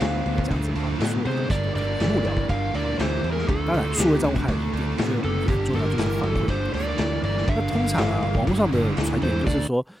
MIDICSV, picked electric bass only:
0, 0, Header, 1, 2, 480
1, 0, Start_track
1, 0, Tempo, 497925
1, 1447, Time_signature, 4, 2, 24, 8
1, 9337, End_track
2, 0, Start_track
2, 0, Title_t, "Picked electric bass"
2, 0, Program_c, 0, 34
2, 11, Note_on_c, 0, 38, 85
2, 193, Note_off_c, 0, 38, 0
2, 251, Note_on_c, 0, 38, 83
2, 433, Note_off_c, 0, 38, 0
2, 488, Note_on_c, 0, 38, 80
2, 671, Note_off_c, 0, 38, 0
2, 723, Note_on_c, 0, 38, 91
2, 908, Note_off_c, 0, 38, 0
2, 961, Note_on_c, 0, 45, 88
2, 1146, Note_off_c, 0, 45, 0
2, 1209, Note_on_c, 0, 48, 89
2, 1391, Note_off_c, 0, 48, 0
2, 1446, Note_on_c, 0, 31, 96
2, 1630, Note_off_c, 0, 31, 0
2, 1689, Note_on_c, 0, 31, 90
2, 1872, Note_off_c, 0, 31, 0
2, 1928, Note_on_c, 0, 31, 90
2, 2111, Note_off_c, 0, 31, 0
2, 2163, Note_on_c, 0, 31, 76
2, 2348, Note_off_c, 0, 31, 0
2, 2406, Note_on_c, 0, 31, 91
2, 2590, Note_off_c, 0, 31, 0
2, 2640, Note_on_c, 0, 38, 78
2, 2826, Note_off_c, 0, 38, 0
2, 2884, Note_on_c, 0, 38, 86
2, 3068, Note_off_c, 0, 38, 0
2, 3115, Note_on_c, 0, 40, 93
2, 3303, Note_off_c, 0, 40, 0
2, 3363, Note_on_c, 0, 38, 96
2, 3548, Note_off_c, 0, 38, 0
2, 3606, Note_on_c, 0, 38, 90
2, 3790, Note_off_c, 0, 38, 0
2, 3842, Note_on_c, 0, 38, 82
2, 4027, Note_off_c, 0, 38, 0
2, 4082, Note_on_c, 0, 38, 78
2, 4267, Note_off_c, 0, 38, 0
2, 4323, Note_on_c, 0, 38, 89
2, 4508, Note_off_c, 0, 38, 0
2, 4563, Note_on_c, 0, 38, 82
2, 4748, Note_off_c, 0, 38, 0
2, 4812, Note_on_c, 0, 45, 86
2, 4993, Note_off_c, 0, 45, 0
2, 5054, Note_on_c, 0, 30, 88
2, 5235, Note_off_c, 0, 30, 0
2, 5285, Note_on_c, 0, 31, 93
2, 5469, Note_off_c, 0, 31, 0
2, 5531, Note_on_c, 0, 31, 84
2, 5713, Note_off_c, 0, 31, 0
2, 5769, Note_on_c, 0, 31, 89
2, 5952, Note_off_c, 0, 31, 0
2, 6014, Note_on_c, 0, 31, 83
2, 6194, Note_off_c, 0, 31, 0
2, 6249, Note_on_c, 0, 31, 90
2, 6431, Note_off_c, 0, 31, 0
2, 6492, Note_on_c, 0, 38, 80
2, 6673, Note_off_c, 0, 38, 0
2, 6733, Note_on_c, 0, 38, 84
2, 6914, Note_off_c, 0, 38, 0
2, 6970, Note_on_c, 0, 31, 91
2, 7152, Note_off_c, 0, 31, 0
2, 7209, Note_on_c, 0, 31, 93
2, 7391, Note_off_c, 0, 31, 0
2, 7452, Note_on_c, 0, 31, 83
2, 7633, Note_off_c, 0, 31, 0
2, 7689, Note_on_c, 0, 31, 88
2, 7871, Note_off_c, 0, 31, 0
2, 7931, Note_on_c, 0, 31, 76
2, 8112, Note_off_c, 0, 31, 0
2, 8170, Note_on_c, 0, 31, 84
2, 8351, Note_off_c, 0, 31, 0
2, 8413, Note_on_c, 0, 31, 80
2, 8593, Note_off_c, 0, 31, 0
2, 8654, Note_on_c, 0, 38, 95
2, 8833, Note_off_c, 0, 38, 0
2, 8889, Note_on_c, 0, 40, 87
2, 9070, Note_off_c, 0, 40, 0
2, 9128, Note_on_c, 0, 38, 100
2, 9309, Note_off_c, 0, 38, 0
2, 9337, End_track
0, 0, End_of_file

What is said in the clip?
好，那这样子的话，你所有的东西都可以一目了然，很方便。当然，数位账户还有一点，我觉得也很重要，就是换汇的部分。好，那通常啊，网络上的传言就是说，